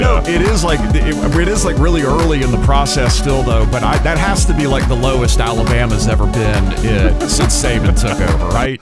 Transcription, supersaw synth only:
0.03 0.11 D5 medium
0.03 0.11 F#5 medium
0.14 0.21 D4 medium
0.25 0.32 D5 medium
0.25 0.32 F#5 medium
0.36 0.43 D4 medium
0.47 0.54 D5 medium
0.47 0.54 F5 medium
0.57 0.65 D4 medium
0.68 0.76 D5 medium
0.68 0.76 F#5 loud
0.79 0.87 D4 medium
0.90 0.98 D4 medium
1.01 1.08 D5 medium
1.01 1.08 F5 loud
1.12 1.19 D4 medium
1.23 1.30 D4 medium
1.33 1.41 D4 medium
1.44 1.52 B4 medium
1.44 1.52 D5 medium
1.55 1.63 D4 medium
1.66 1.74 D4 medium
1.77 1.84 B4 medium
1.77 1.84 D5 loud
1.88 1.95 F#4 medium
1.99 2.06 F#4 medium
2.10 2.17 B4 medium
2.10 2.17 D5 medium
2.20 2.28 F#4 medium
2.31 2.39 F#4 medium
2.42 2.50 F#4 medium
2.64 2.71 F#4 medium
2.75 2.82 F#4 medium
2.86 2.93 D5 medium
2.86 2.93 F#5 medium
2.97 3.04 F#4 medium
3.07 3.15 F#4 medium
3.18 3.26 D5 medium
3.18 3.26 F#5 medium
3.29 3.37 F#4 medium
3.40 3.48 F#4 medium
3.51 3.58 F5 medium
3.51 3.58 G#5 medium
3.62 3.69 C#4 medium
3.73 3.80 F5 medium
3.73 3.80 G#5 medium
3.83 3.91 C#4 medium
3.94 4.02 C#5 medium
3.94 4.02 F#5 medium
4.05 4.13 C#4 medium
4.16 4.24 F5 medium
4.16 4.24 G#5 loud
4.27 4.35 C#4 medium
4.38 4.45 C#4 medium
4.49 4.56 F5 medium
4.49 4.56 G#5 medium
4.60 4.67 C#4 medium
4.70 4.78 C#4 medium
4.81 4.89 C#4 medium
4.92 5.00 F5 medium
4.92 5.00 G#5 medium
5.03 5.11 C#4 medium
5.14 5.21 C#4 medium
5.25 5.32 A4 medium
5.25 5.32 C#5 loud
5.36 5.43 F#4 medium
5.47 5.54 F#4 medium
5.57 5.65 A4 medium
5.57 5.65 C#5 medium
5.68 5.76 F#4 medium
5.79 5.87 F#4 medium
5.90 5.98 F#4 medium
6.12 6.19 F#4 medium
6.23 6.30 F#4 medium
6.34 6.41 A4 medium
6.34 6.41 C#5 medium
6.44 6.52 F#4 medium
6.55 6.63 F#4 medium
6.66 6.74 C#5 medium
6.66 6.74 F5 loud
6.77 6.85 F#4 medium
6.88 6.95 F#4 medium
6.99 7.06 D5 medium
6.99 7.06 F#5 medium
7.09 7.17 D4 medium
7.20 7.28 D5 medium
7.20 7.28 F#5 medium
7.31 7.39 D4 medium
7.42 7.50 D5 medium
7.42 7.50 F5 medium
7.53 7.61 D4 medium
7.64 7.71 D5 medium
7.64 7.71 F#5 loud
7.75 7.82 D4 medium
7.86 7.93 D4 medium
7.97 8.04 D5 medium
7.97 8.04 F5 loud
8.07 8.15 D4 medium
8.18 8.26 D4 medium
8.29 8.37 D4 medium
8.40 8.48 B4 medium
8.40 8.48 D5 loud
8.51 8.58 D4 medium
8.62 8.66 D4 medium

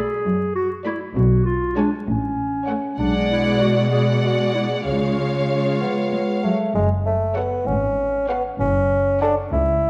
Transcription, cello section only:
0.25 0.99 F#2 medium
1.16 1.90 B2 medium
2.07 2.82 A2 medium
2.99 4.82 B2 soft
4.86 5.73 C#3 soft
5.81 5.89 F3 soft
6.12 6.20 G#3 soft
6.43 6.51 F#3 soft
6.75 7.49 F#2 medium
7.67 8.42 G#2 medium
8.60 9.35 F#2 medium
9.53 9.89 C#2 soft

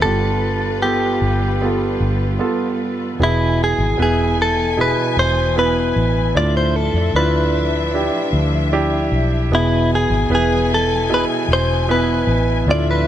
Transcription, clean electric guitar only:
0.02 0.82 A4 medium
0.82 2.76 G4 medium
3.23 3.62 E4 medium
3.64 3.98 G#4 medium
4.02 4.37 G#4 medium
4.42 4.81 A4 medium
4.81 5.19 B4 medium
5.19 5.55 C5 medium
5.59 6.37 B4 medium
6.37 6.57 D5 medium
6.57 6.76 C5 medium
6.76 7.16 A4 medium
7.16 8.69 B4 medium
9.55 9.90 E4 medium
9.95 10.34 G#4 medium
10.35 10.73 G#4 medium
10.74 11.13 A4 medium
11.14 11.24 B4 medium
11.53 11.91 C5 medium
11.91 12.71 B4 medium
12.71 12.88 D5 loud
12.91 13.07 B4 medium

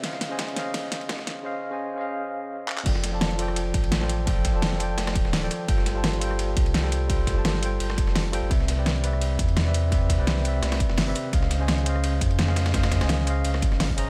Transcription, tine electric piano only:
0.02 0.28 C#3 medium
0.02 0.28 C#4 medium
0.02 0.29 C5 medium
0.02 0.29 D#5 medium
0.02 0.29 F5 loud
0.29 0.52 C#3 medium
0.29 0.54 C#4 medium
0.29 0.55 C5 medium
0.29 0.55 D#5 medium
0.29 0.55 G#5 medium
0.53 1.41 C#3 medium
0.53 1.42 C#4 medium
0.53 1.43 C5 medium
0.58 1.44 D#5 medium
0.58 1.44 F5 loud
1.43 1.69 C#3 medium
1.43 1.69 C#4 medium
1.43 1.70 C5 medium
1.43 1.70 D#5 medium
1.43 1.70 F5 loud
1.70 1.93 C#3 medium
1.70 1.95 C#4 medium
1.70 1.96 C5 medium
1.70 1.96 D#5 medium
1.70 1.97 G#5 medium
1.95 2.82 C#3 medium
1.95 2.83 C#4 medium
1.95 2.84 C5 medium
1.99 2.85 D#5 medium
1.99 2.86 F5 loud
2.84 3.10 F3 medium
2.84 3.11 F4 medium
2.84 3.11 A4 medium
2.84 3.11 D5 medium
2.84 3.12 G5 medium
3.12 3.35 F3 medium
3.12 3.36 F4 medium
3.12 3.37 A4 medium
3.12 3.37 D5 medium
3.12 3.38 A5 medium
3.36 3.98 F3 medium
3.36 3.99 F4 medium
3.36 4.00 A4 medium
3.41 4.00 D5 medium
3.41 4.01 G5 loud
4.00 4.05 F3 medium
4.00 4.06 F4 medium
4.00 4.06 A4 medium
4.00 4.06 D5 medium
4.00 4.07 G5 medium
4.26 4.51 F3 medium
4.26 4.52 F4 medium
4.26 4.52 A4 medium
4.26 4.53 D5 medium
4.26 4.53 G5 loud
4.53 4.76 F3 medium
4.53 4.77 F4 medium
4.53 4.78 A4 medium
4.53 4.79 D5 medium
4.53 4.79 A5 medium
4.77 5.39 F3 medium
4.77 5.40 F4 medium
4.77 5.41 A4 medium
4.82 5.41 D5 medium
4.82 5.42 G5 loud
5.41 5.46 F3 medium
5.41 5.47 F4 medium
5.41 5.47 A4 medium
5.41 5.48 D5 medium
5.41 5.48 G5 medium
5.67 5.93 G3 medium
5.67 5.93 F4 medium
5.67 5.93 A4 medium
5.67 5.94 C5 medium
5.67 5.94 G5 medium
5.94 6.17 G3 medium
5.94 6.19 F4 medium
5.94 6.20 A4 medium
5.94 6.20 C5 medium
5.94 6.20 A5 medium
6.18 6.80 G3 medium
6.18 6.81 F4 medium
6.18 6.82 A4 medium
6.23 6.83 C5 medium
6.23 6.84 G5 loud
6.82 6.88 G3 medium
6.82 6.88 F4 medium
6.82 6.88 A4 medium
6.82 6.89 C5 medium
6.82 6.89 G5 medium
7.08 7.34 G3 medium
7.08 7.34 F4 medium
7.08 7.34 A4 medium
7.08 7.35 C5 medium
7.08 7.35 G5 loud
7.35 7.58 G3 medium
7.35 7.60 F4 medium
7.35 7.61 A4 medium
7.35 7.61 C5 medium
7.35 7.62 A5 medium
7.59 8.21 G3 medium
7.59 8.22 F4 medium
7.59 8.23 A4 medium
7.64 8.24 C5 medium
7.64 8.25 G5 loud
8.32 8.48 G3 loud
8.32 8.48 F4 medium
8.32 8.49 A4 medium
8.32 8.49 C5 medium
8.32 8.50 G5 loud
8.49 8.75 C3 medium
8.49 8.75 C4 medium
8.49 8.76 B4 medium
8.49 8.76 D5 medium
8.49 8.76 E5 medium
8.76 9.00 C3 medium
8.76 9.01 C4 medium
8.76 9.02 B4 medium
8.76 9.02 D5 medium
8.76 9.03 G5 medium
9.01 9.63 C3 medium
9.01 9.64 C4 medium
9.01 9.64 B4 medium
9.06 9.65 D5 medium
9.06 9.66 E5 loud
9.65 9.70 C3 medium
9.65 9.70 C4 medium
9.65 9.71 B4 medium
9.65 9.71 D5 medium
9.65 9.72 E5 medium
9.90 10.16 C3 medium
9.90 10.17 C4 medium
9.90 10.17 B4 medium
9.90 10.17 D5 medium
9.90 10.18 E5 medium
10.18 10.41 C3 medium
10.18 10.42 C4 medium
10.18 10.43 B4 medium
10.18 10.43 D5 medium
10.18 10.44 G5 medium
10.42 11.04 C3 medium
10.42 11.05 C4 medium
10.42 11.06 B4 medium
10.47 11.06 D5 medium
10.47 11.07 E5 loud
11.06 11.11 C3 medium
11.06 11.12 C4 medium
11.06 11.12 B4 medium
11.06 11.12 D5 medium
11.06 11.13 E5 medium
11.32 11.57 C#3 medium
11.32 11.58 C#4 medium
11.32 11.58 C5 medium
11.32 11.59 D#5 medium
11.32 11.59 F5 loud
11.59 11.82 C#3 medium
11.59 11.83 C#4 medium
11.59 11.84 C5 medium
11.59 11.85 D#5 medium
11.59 11.85 G#5 medium
11.83 12.45 C#3 medium
11.83 12.46 C#4 medium
11.83 12.47 C5 medium
11.88 12.47 D#5 medium
11.88 12.48 F5 loud
12.47 12.52 C#3 medium
12.47 12.53 C#4 medium
12.47 12.53 C5 medium
12.47 12.54 D#5 medium
12.47 12.54 F5 medium
12.73 12.98 C#3 medium
12.73 12.99 C#4 medium
12.73 12.99 C5 medium
12.73 13.00 D#5 medium
12.73 13.00 F5 medium
13.00 13.23 C#3 medium
13.00 13.24 C#4 medium
13.00 13.25 C5 medium
13.00 13.26 D#5 medium
13.00 13.26 G#5 medium
13.24 13.86 C#3 medium
13.24 13.87 C#4 medium
13.24 13.88 C5 medium
13.29 13.88 D#5 medium
13.29 13.89 F5 loud
13.96 14.09 C#3 loud
13.96 14.09 C#4 medium
13.96 14.09 C5 medium
13.96 14.09 D#5 medium
13.96 14.09 A#5 loud

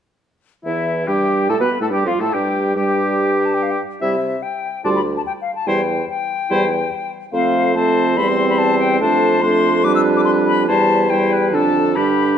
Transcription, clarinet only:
0.65 1.05 E4 soft
1.08 1.51 G4 medium
1.50 1.62 A4 medium
1.61 1.81 B4 medium
1.81 1.91 A4 soft
1.91 2.07 G4 medium
2.05 2.21 F4 soft
2.20 2.34 A4 soft
2.33 2.75 G4 soft
2.76 3.79 G4 medium
4.01 4.16 E4 soft
4.85 5.00 F4 soft
5.67 5.82 E4 soft
6.51 6.65 E4 medium
7.33 7.72 C4 medium
7.76 8.16 C4 medium
8.17 9.02 C4 medium
9.01 9.41 D4 medium
9.42 9.83 D4 medium
9.84 10.67 D4 medium
10.68 11.08 E4 medium
11.10 11.55 E4 medium
11.54 11.95 D4 medium
11.96 12.37 D4 medium

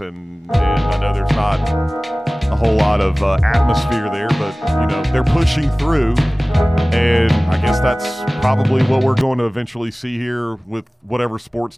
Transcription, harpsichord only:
0.50 1.61 A#3 medium
0.50 1.62 B3 medium
0.56 1.64 D#4 medium
0.56 1.66 G#4 medium
1.62 3.48 A#3 medium
1.62 3.50 B3 medium
1.68 3.51 D#4 medium
1.68 3.53 A#4 medium
3.49 4.61 A#3 medium
3.49 4.62 B3 medium
3.56 4.64 D#4 medium
3.56 4.66 G#4 medium
4.62 6.48 A#3 medium
4.62 6.50 B3 medium
4.68 6.51 D#4 medium
4.68 6.53 A#4 medium
6.49 7.61 G#3 medium
6.49 7.62 B3 medium
6.56 7.64 E4 medium
6.56 7.65 G#4 medium
7.62 9.21 G#3 medium
7.62 9.21 B3 medium
7.69 9.21 E4 medium
7.69 9.21 B4 medium

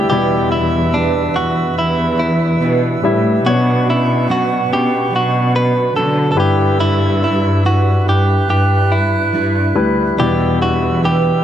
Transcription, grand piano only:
0.00 0.11 G3 medium
0.00 0.11 E4 soft
0.00 0.12 D5 medium
0.11 1.32 B2 soft
0.11 1.69 G3 medium
0.11 1.70 E4 soft
0.11 1.70 D5 medium
3.04 3.43 G3 medium
3.04 3.44 E4 soft
3.04 3.44 E5 medium
3.46 5.04 B3 medium
3.46 5.04 D4 soft
3.46 5.05 C#5 medium
6.37 7.60 G2 soft
6.37 7.60 D3 soft
6.37 7.97 G3 medium
6.37 7.98 E4 soft
6.37 7.98 B4 medium
9.75 10.16 G3 medium
9.75 10.16 E4 soft
9.75 10.16 B4 medium
10.19 11.41 B2 soft
10.19 11.43 G3 medium
10.19 11.43 E4 soft
10.19 11.43 D5 medium

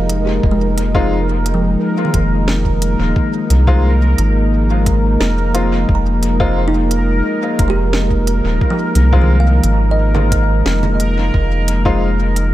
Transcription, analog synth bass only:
0.00 0.40 F1 medium
0.43 1.76 F1 loud
2.14 2.96 F1 loud
2.99 3.14 D#1 medium
3.50 4.15 C2 medium
4.18 5.17 G#1 medium
5.20 5.86 F1 medium
5.89 7.22 F1 medium
7.59 8.41 F1 loud
8.44 8.59 D#1 medium
8.95 9.60 C2 medium
9.64 10.63 G#1 medium
10.66 11.31 F1 medium
11.34 12.54 F1 loud

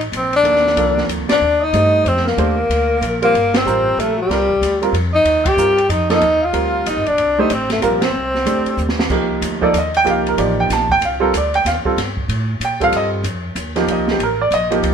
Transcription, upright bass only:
0.00 0.11 A1 medium
0.12 0.43 A#1 medium
0.44 0.76 D#2 medium
0.76 1.08 C2 medium
1.09 1.19 D2 medium
1.19 1.29 C2 soft
1.30 1.40 A#1 medium
1.41 1.73 D#2 medium
1.73 2.04 G2 medium
2.05 2.37 F2 medium
2.38 2.69 D#2 medium
2.69 3.01 D2 medium
3.01 3.33 A#1 medium
3.33 3.65 G1 medium
3.65 3.96 A1 medium
3.97 4.29 A#1 medium
4.29 4.61 C2 medium
4.62 4.92 D2 medium
4.93 5.24 F2 medium
5.25 5.56 D#2 medium
5.57 5.88 G2 medium
5.89 6.21 F2 medium
6.22 6.53 D#2 medium
6.53 6.85 D2 medium
6.86 6.96 A#1 medium
6.96 7.07 G1 soft
7.07 7.17 D#1 medium
7.18 7.49 C2 medium
7.50 7.81 A1 medium
7.82 8.13 A#1 medium
8.13 8.44 C2 medium
8.45 8.64 D2 medium
8.65 muted upright bass stroke soft
8.77 9.09 D#2 medium
9.10 9.41 C2 medium
9.42 9.73 D2 medium
9.74 10.05 D#2 medium
10.06 10.37 C2 medium
10.38 10.69 A1 medium
10.70 11.01 A#1 medium
11.01 11.32 C2 medium
11.34 11.65 D2 medium
11.65 11.84 D#2 medium
11.85 muted upright bass stroke soft
11.96 12.28 G2 medium
12.28 12.59 A2 medium
12.60 12.92 A#2 medium
12.92 13.23 G2 medium
13.23 13.55 F2 medium
13.55 13.87 D#2 medium
13.87 14.19 C2 medium
14.19 14.50 A1 medium
14.51 14.82 A#1 loud
14.83 14.94 C2 medium

